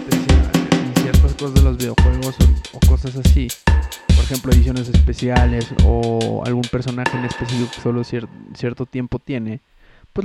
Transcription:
0.11 snare, closed hi-hat, cabasa
0.29 kick, snare, closed hi-hat
0.54 snare, closed hi-hat, cabasa
0.72 snare, closed hi-hat
0.96 snare, closed hi-hat, cabasa
1.14 kick, closed hi-hat, cabasa
1.39 closed hi-hat
1.56 kick, closed hi-hat, cabasa
1.80 closed hi-hat, cabasa
1.98 kick, cross-stick, closed hi-hat
2.23 closed hi-hat, cabasa
2.40 kick, closed hi-hat, cabasa
2.65 closed hi-hat
2.82 kick, closed hi-hat, cabasa
3.07 closed hi-hat
3.25 kick, closed hi-hat, cabasa
3.49 closed hi-hat, cabasa
3.67 kick, cross-stick, closed hi-hat
3.92 closed hi-hat, cabasa
4.09 kick, open hi-hat
4.34 closed hi-hat, cabasa
4.52 kick, closed hi-hat, cabasa
4.77 closed hi-hat
4.94 kick, closed hi-hat
5.19 closed hi-hat
5.36 kick, cross-stick, closed hi-hat
5.61 closed hi-hat
5.79 kick, closed hi-hat
6.03 closed hi-hat
6.21 closed hi-hat
6.46 closed hi-hat
6.64 closed hi-hat
6.88 closed hi-hat
7.06 cross-stick, closed hi-hat
7.31 closed hi-hat
7.49 open hi-hat
7.73 closed hi-hat

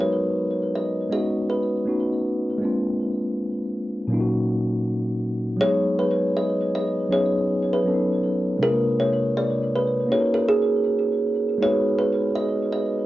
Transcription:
Already playing: F#3 G#3 B3 D#4 F#4 A#4
0.01 C#5
0.76 D#5
1.10 G#3 B3 C#4 D#4 F#4 D#5
1.50 B4
1.85 A3 B3 C#4 D#4 F#4
2.58 G#3 A#3 C4
2.63 D4 F4
4.07 A#2 F#3 A#3 C#4
4.13 D#4 F4
4.21 F#4
5.57 F#3 G#3 B3
5.61 D#4 G#4 C#5
5.99 B4
6.37 D#5
6.75 D#5
7.09 F#3 B3 C#4 D#4 G#4 C#5
7.73 B4
7.84 F#3 B3 C#4 D4 A4
7.94 D#4
8.57 C3 G#3 D4
8.62 F4 G#4 A#4
8.71 A#3
9.00 C#5
9.37 D5
9.76 B4
10.07 A#3 C#4 D#4
10.12 F#4 A4 C#5
10.20 A#4
10.34 A#4
10.49 G#4
11.58 G#3 A#3 D#4
11.62 B3 F#4 B4 C#5
11.98 B4
12.35 D#5
12.73 D#5

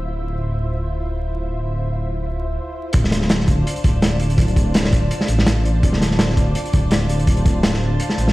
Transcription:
Already playing: D1 E4 F4 C5 E5
2.93 D1 D4 F4 C5 D5 A5, kick, closed hi-hat
3.04 snare
3.11 snare, closed hi-hat
3.21 snare
3.29 snare, closed hi-hat
3.40 snare
3.48 kick, closed hi-hat
3.67 closed hi-hat
3.76 closed hi-hat
3.84 D1, kick, closed hi-hat
4.02 snare, closed hi-hat
4.20 closed hi-hat
4.30 closed hi-hat
4.38 D1, kick, closed hi-hat
4.48 closed hi-hat
4.56 kick, closed hi-hat
4.74 snare, closed hi-hat
4.85 snare
4.93 kick, closed hi-hat
5.11 closed hi-hat
5.21 snare
5.28 A1, closed hi-hat
5.39 snare
5.46 snare, closed hi-hat
5.65 closed hi-hat
5.83 D1, kick, closed hi-hat
5.93 snare
6.01 snare, closed hi-hat
6.11 snare
6.19 snare, closed hi-hat
6.29 snare
6.37 kick, closed hi-hat
6.55 closed hi-hat
6.66 closed hi-hat
6.73 D1, kick, closed hi-hat
6.91 snare, closed hi-hat
7.09 closed hi-hat
7.19 closed hi-hat
7.27 D1, kick, closed hi-hat
7.37 closed hi-hat
7.45 kick, closed hi-hat
7.63 snare, closed hi-hat
7.74 snare
8.00 closed hi-hat
8.10 snare
8.18 A1, closed hi-hat
8.28 snare

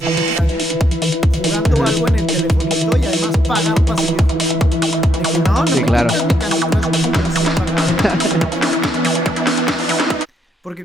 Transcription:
Already playing: E3 E4 B4 E5, reverse cymbal
0.07 E3
0.17 E3, closed hi-hat
0.28 B3, closed hi-hat
0.38 E3 E4, kick, closed hi-hat, riser
0.49 E4, closed hi-hat
0.60 E4, open hi-hat
0.70 E3, closed hi-hat
0.81 E3, kick, closed hi-hat
0.91 F3, closed hi-hat
1.02 E3, open hi-hat
1.12 E4, closed hi-hat
1.23 E4, kick, closed hi-hat
1.33 E3, closed hi-hat
1.44 E3, open hi-hat
1.55 F3, closed hi-hat
1.65 E3, kick, closed hi-hat
1.76 E4, closed hi-hat
1.86 E4, open hi-hat
1.97 E3, closed hi-hat
2.07 E3, kick, closed hi-hat
2.18 F3, closed hi-hat
2.29 E3, open hi-hat
2.39 E4, closed hi-hat
2.50 E4, kick, closed hi-hat
2.60 E3, closed hi-hat
2.71 E3, open hi-hat
2.81 F3, closed hi-hat
2.92 E3, kick, closed hi-hat
3.03 E4, open hi-hat
3.13 E4, open hi-hat
3.24 E3, closed hi-hat
3.34 E3, kick, closed hi-hat
3.45 F3, closed hi-hat
3.55 E3, open hi-hat
3.66 E4, closed hi-hat
3.76 E4, kick, closed hi-hat
3.87 E3, closed hi-hat
3.98 E3, open hi-hat
4.08 F3, closed hi-hat
4.19 E3, kick, closed hi-hat
4.29 E4, closed hi-hat
4.40 E4, open hi-hat
4.50 E3, closed hi-hat
4.61 E3, kick, closed hi-hat
4.72 F3, closed hi-hat
4.82 E3, open hi-hat
4.93 E4, closed hi-hat
5.03 E4, kick, closed hi-hat
5.14 E3, closed hi-hat
5.24 E3, open hi-hat
5.35 F3, closed hi-hat
5.45 E3, kick, closed hi-hat
5.56 E4, closed hi-hat
5.67 E4, open hi-hat
5.77 E3, closed hi-hat
5.88 E3, kick, closed hi-hat
5.98 F3, closed hi-hat
6.09 E3, open hi-hat
6.19 E4, closed hi-hat
6.30 E4, kick, closed hi-hat
6.41 E3, open hi-hat
6.51 E3, open hi-hat
6.62 E3, closed hi-hat
6.72 D3, kick, closed hi-hat
6.83 E3, closed hi-hat
6.93 E3, open hi-hat
7.04 B3, closed hi-hat
7.14 E3 B3, kick, snare, closed hi-hat
7.25 F3, closed hi-hat
7.36 E3, open hi-hat
7.46 E4, snare, closed hi-hat
7.57 E4, kick, closed hi-hat
7.67 E3, closed hi-hat
7.78 E3, snare, open hi-hat
7.88 F3, closed hi-hat
7.99 E3, kick, snare, closed hi-hat
8.10 E4, closed hi-hat
8.20 E4, open hi-hat
8.31 E3, closed hi-hat
8.41 E3, kick, closed hi-hat
8.52 F3, closed hi-hat
8.62 E3, snare, open hi-hat
8.73 E4, closed hi-hat
8.84 E4, kick, snare, closed hi-hat
8.94 E3, closed hi-hat
9.05 E3, open hi-hat
9.15 F3, closed hi-hat
9.26 E3, kick, closed hi-hat
9.36 E4, closed hi-hat
9.47 E4, snare, open hi-hat
9.57 E3, closed hi-hat
9.68 E3, kick, snare, closed hi-hat
9.79 F3, open hi-hat
9.89 E3, open hi-hat
10.00 E4, snare, closed hi-hat
10.10 E4, kick, closed hi-hat
10.21 E3, closed hi-hat

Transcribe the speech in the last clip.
60 años jugando algo en el telefonito y además pagar para seguir jugando. De que no, no Sí, me claro. quitas mi Candy Crush. Y yo sí he pagado en el Pokémon Go, la neta. Porque